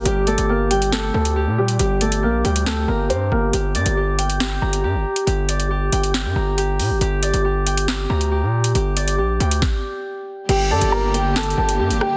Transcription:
Already playing: D5 G5 A#5
0.05 G1 G3 G4, closed hi-hat
0.27 A3 A4 D5, closed hi-hat
0.38 G1, closed hi-hat
0.49 A#3 G4 A#4
0.71 G3 G4 G5, closed hi-hat
0.82 closed hi-hat
0.92 A3 G4 A4, snare
1.14 D2 A3 A4
1.25 closed hi-hat
1.36 G4
1.47 A#2
1.58 G3 G4
1.68 closed hi-hat
1.79 G1 G3 G4, closed hi-hat
2.01 A3 A4 D5, closed hi-hat
2.12 closed hi-hat
2.23 A#1 A#3 G4 A#4
2.44 D2 G3 G4 G5, closed hi-hat
2.56 closed hi-hat
2.66 A3 G4 A4, snare, closed hi-hat
2.88 G1 A#3 A#4 A#5
3.09 G2 C4 G4 C5, closed hi-hat
3.31 G1 A#3 A#4
3.53 G1 G4, closed hi-hat
3.75 G2 D5, closed hi-hat
3.86 G1, closed hi-hat
3.97 G4
4.18 G5, closed hi-hat
4.30 closed hi-hat
4.40 G4, snare
4.62 G1 A#5
4.73 closed hi-hat
4.84 G2 G4
4.95 G1
5.16 closed hi-hat
5.27 G1 G4, closed hi-hat
5.49 D5, closed hi-hat
5.60 closed hi-hat
5.71 G4
5.92 G1 G5, closed hi-hat
6.04 closed hi-hat
6.14 snare, closed hi-hat
6.25 G2
6.36 G1 A#5
6.58 G4, closed hi-hat
6.79 A#2, open hi-hat
6.90 G1
7.01 G1 G4, closed hi-hat
7.23 D5, closed hi-hat
7.34 G1, closed hi-hat
7.45 G4
7.66 G5, closed hi-hat
7.77 closed hi-hat
7.88 G4, snare
8.10 D2 A#5
8.21 closed hi-hat
8.32 G4
8.42 A#2
8.64 closed hi-hat
8.75 G1 G4, closed hi-hat
8.97 D5, closed hi-hat
9.08 closed hi-hat
9.18 A#1 G4
9.40 D2 G5, closed hi-hat
9.51 closed hi-hat
9.62 kick, snare
10.49 G1 D3 G3 A#3 G4 G5, closed hi-hat, crash
10.71 G2 A4 D5 A5
10.81 G1, closed hi-hat
10.92 G4 A#4 A#5
11.14 G4 G5, closed hi-hat
11.36 G4 A4 A5, snare, closed hi-hat
11.43 closed hi-hat
11.50 closed hi-hat
11.58 G1 A4 A5
11.69 closed hi-hat
11.79 G2 G4
11.90 G1, closed hi-hat
12.01 G4 G5, cross-stick

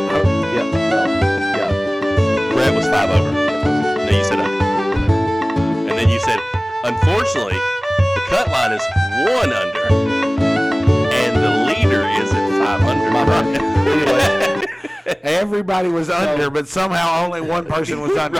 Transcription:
Already playing: C#5
0.09 G3 D4 G4 B4 D5, bodhran
0.16 bodhran
0.23 A2 E3 A3 C#4 E4 C#5, bodhran
0.42 A3 C#4 E4 B4 C#5, bodhran
0.56 A3 C#4 E4 C#5, bodhran
0.72 A2 E3 A3 C#4 E4 C#5 E5, bodhran
0.90 A3 C#4 E4 C#5 F#5
1.05 A3 C#4 E4 C#5 E5, bodhran
1.14 bodhran
1.20 G3 D4 G4 B4 G5, bodhran
1.37 G3 D4 G4 B4 G5
1.53 G3 D4 G4 B4 E5, bodhran
1.62 bodhran
1.68 G3 D4 G4 B4 D5, bodhran
1.85 G3 D4 G4 B4
2.01 G3 D4 G4 B4 D5, bodhran
2.10 bodhran
2.16 A2 E3 A3 C#4 E4 A4 C#5, bodhran
2.35 A3 C#4 E4 A4 B4, bodhran
2.49 A3 C#4 E4 A4 C#5, bodhran
2.66 A2 E3 A3 C#4 E4 A4 E5, bodhran
2.82 A3 C#4 E4 A4 F#5
2.98 A3 C#4 E4 A4 E5, bodhran
3.07 bodhran
3.11 A2 D3 A3 D4 F#4 A4, bodhran
3.16 C#5
3.31 A3 D4 F#4 A4 D5, bodhran
3.48 A3 D4 F#4 A4 E5, bodhran
3.63 A2 D3 A3 D4 F#4 A4 F#5, bodhran
3.82 A3 D4 F#4 A4 F#5
3.96 A3 D4 F#4 A4 E5, bodhran
4.03 bodhran
4.11 G3 D4 G4 B4 D5, bodhran
4.30 G3 D4 G4 A4 B4, bodhran
4.44 G3 D4 G4 B4, bodhran
4.48 B4
4.60 G3 D4 G4 A4 B4, bodhran
4.76 G3 D4 G4 B4
4.92 G3 D4 G4 B4, bodhran
5.02 bodhran
5.08 A2 E3 A3 C#4 E4 A4, bodhran
5.25 A3 C#4 E4 A4, bodhran
5.40 A3 C#4 E4 A4, bodhran
5.50 bodhran
5.55 A2 E3 A3 C#4 E4 A4, bodhran
5.72 A3 C#4 E4 A4
5.89 A3 C#4 E4 A4 E5, bodhran
5.98 bodhran
6.05 C#5, bodhran
6.23 A4, bodhran
6.38 B4, bodhran
6.54 A4, bodhran
6.71 A4
6.87 A4, bodhran
6.95 bodhran
7.01 B4, bodhran
7.20 C#5, bodhran
7.35 D5, bodhran
7.51 B4, bodhran
7.83 D5, bodhran
7.90 bodhran
7.98 C#5, bodhran
8.15 B4, bodhran
8.29 C#5, bodhran
8.47 E5, bodhran
8.63 F#5
8.79 E5, bodhran
8.88 bodhran
8.94 G5, bodhran
9.11 G5, bodhran
9.27 E5, bodhran
9.35 bodhran
9.42 D5, bodhran
9.75 D5, bodhran
9.84 bodhran
9.89 A2 E3 A3 C#4 E4 A4 C#5, bodhran
10.08 A3 C#4 E4 A4 B4, bodhran
10.23 A3 C#4 E4 A4 C#5, bodhran
10.38 A2 E3 A3 C#4 E4 A4 E5, bodhran
10.56 A3 C#4 E4 A4 F#5
10.70 A3 C#4 E4 A4 E5, bodhran
10.80 bodhran
10.85 A2 D3 A3 D4 F#4 A4 C#5, bodhran
11.04 A3 D4 F#4 A4 D5, bodhran
11.20 A3 D4 F#4 A4 E5, bodhran
11.35 A2 D3 A3 D4 F#4 A4 F#5, bodhran
11.52 A3 D4 F#4 A4
11.67 A3 D4 A4 E5, bodhran
11.76 bodhran
11.82 G3 D4 G4 B4 D5, bodhran
12.00 D4 G4 A4 B4, bodhran
12.16 G3 D4 G4 B4, bodhran
12.31 G3 D4 G4 A4 B4, bodhran
12.49 G3 D4 G4 B4
12.63 G3 D4 B4, bodhran
12.67 G4
12.72 bodhran
12.79 A2 E3 A3 C#4 E4 A4, bodhran
12.97 A3 C#4 E4 A4, bodhran
13.12 A3 C#4 E4 A4, bodhran
13.19 bodhran
13.26 A2 E3 A3 C#4 E4 A4, bodhran
13.44 A3 C#4 E4 A4
13.60 A3 C#4 E4 A4, bodhran
13.68 bodhran
13.73 G3 D4 G4 B4, bodhran
13.93 bodhran
14.06 G3 D4 G4 B4 C#5, bodhran
14.22 G3 D4 G4 B4 D5, bodhran
14.41 C#5
14.55 G3 D4 G4 B4, bodhran

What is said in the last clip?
I, Yeah. No. Yeah. Brett was five over. That's what I said. No, you said under. Whatever. And then you said, unfortunately, the cut line is one under, and the leader is at five under. My bad. anyway, everybody was under, but somehow only one person was under.